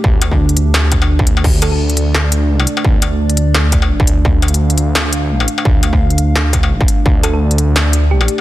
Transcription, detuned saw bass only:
X:1
M:4/4
L:1/8
Q:"Swing 16ths" 1/4=171
K:Dm
V:1 name="Detuned saw bass" clef=bass
D,,4 D,,4 | D,,4 D,,3 z | D,,4 D,,3 D,, | D,,4 D,,3 z |
D,,4 D,,3 z | D,,4 D,,3 z |]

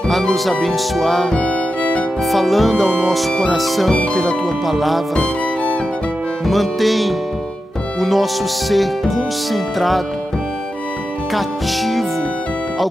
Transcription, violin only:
X:1
M:3/4
L:1/16
Q:1/4=141
K:Clyd
V:1 name="Violin"
d'2 c'2 b2 a2 g4 | f4 e2 f2 g4 | c'6 d'2 e'2 c'2 | d'2 c'2 b4 z4 |
c'2 b2 a2 g f e2 c2 | d8- d2 z2 | e4 a4 g4 | f4 e4 d4 |
g4 b4 a4 | g4 f4 e4 |]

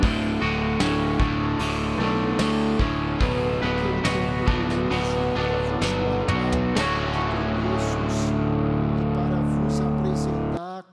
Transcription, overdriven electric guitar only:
X:1
M:4/4
L:1/8
Q:1/4=68
K:D
V:1 name="Overdriven electric guitar" clef=bass
[D,,A,,D,] [D,,A,,D,] [D,,A,,D,] [D,,A,,D,] [D,,A,,D,] [D,,A,,D,] [D,,A,,D,] [D,,A,,D,] | [B,,F,B,] [B,,F,B,] [B,,F,B,] [B,,F,B,] [B,,F,B,] [B,,F,B,] [B,,F,B,] [B,,F,B,] | [D,,A,,D,A,CF]8 |]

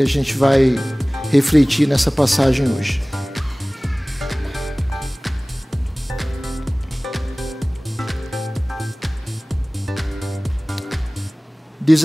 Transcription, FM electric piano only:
X:1
M:4/4
L:1/16
Q:"Swing 16ths" 1/4=127
K:Am
V:1 name="FM electric piano"
z3 [CGAe] [CGAg] z [CGAg] z2 [CGAg] z6 | z3 [DGBa] [DGBf]2 [DGBf] z3 [DGBf]2 z4 | z3 [DGAf] [DGAg] z [DGAg] z2 [DGAg] z6 | z3 [CGBa] [CGBe]2 [CGBe] z4 [CGBd] [CGBd] z [CGBg]2 |
z3 [CGAe] [CGAg] z [CGAg] z2 [CGAg] z6 | z3 [DGBa] [DGBf]2 [DGBf] z3 [DGBf]2 z4 |]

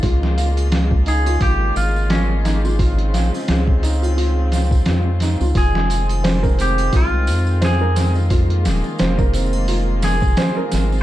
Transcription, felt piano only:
X:1
M:4/4
L:1/16
Q:"Swing 16ths" 1/4=87
K:Fm
V:1 name="Felt piano"
F2 f z3 E F F2 f z3 E F | F2 f z3 E F F2 f z3 E F | F z3 c B C z F z3 c B C z | F z3 c B C z F z3 c B C z |]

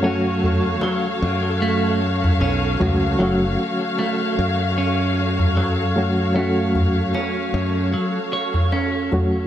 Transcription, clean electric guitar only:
X:1
M:4/4
L:1/8
Q:"Swing 16ths" 1/4=76
K:F#m
V:1 name="Clean electric guitar"
C2 F, z A, z C2 | F, z A, z C2 F, z | A, z C2 F, c C z |]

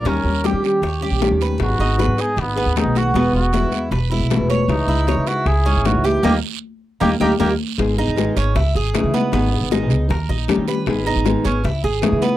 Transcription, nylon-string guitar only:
X:1
M:4/4
L:1/8
Q:1/4=155
K:D#phr
V:1 name="Nylon-string guitar"
[D,=G,C=G] [G,CG] [D,G,CG] [G,CG] z [G,CG] [D,G,CG]2 | [D,F,B,DG] [B,DG] [D,F,B,DG] [B,DG] z [B,DG] [D,F,B,DG]2 | [B,,E,G,B,F] [G,B,F] [B,,E,G,B,F] [G,B,F] z [G,B,F] [B,,E,G,B,F]2 | [C,E,G,DE] [G,DE] [C,E,G,DE] [G,DE] z [G,DE] [C,E,G,DE]2 |
[=G,A,D] z3 [G,A,D] [G,A,D] [G,A,D] z | [K:G#m] [D,G,B,DG] [B,DG] [D,G,B,DG] [B,DG] z2 [C,E,G,DE] [G,DE] | [D,G,B,DG] [B,DG] [D,G,B,DG] [B,DG] z2 [D,=G,C=G] [G,CG] | [D,G,B,DG] [B,DG] [D,G,B,DG] [B,DG] z2 [C,E,G,DE] [G,DE] |]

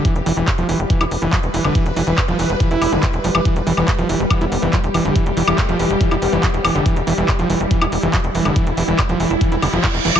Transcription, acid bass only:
X:1
M:4/4
L:1/16
Q:1/4=141
K:Ephr
V:1 name="Acid bass" clef=bass
E, z E, E, z F, E, z E, E z E, z2 E, D, | E, z E, E, z F, E, z E, E2 D, F, z F, E, | E, z E, E, z F, E, z E, E z E, F, z E, D, | E, z E, E, z F, E, z E, E z E, F, z E, D, |
E, z E, E, z F, E, z E, E z E, z2 E, D, | E, z E, E, z F, E, z E, E D, F, z2 E, E, |]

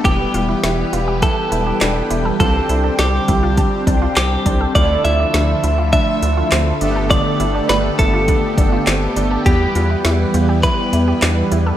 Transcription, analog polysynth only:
X:1
M:4/4
L:1/8
Q:1/4=102
K:Ephr
V:1 name="Analog polysynth"
[G,B,EGB]8 | [G,CDGc]8 | [A,DEFA]6- [A,DEFA] [A,B,DGA]- | [A,B,DGA]8 |
[G,B,EGB]8 |]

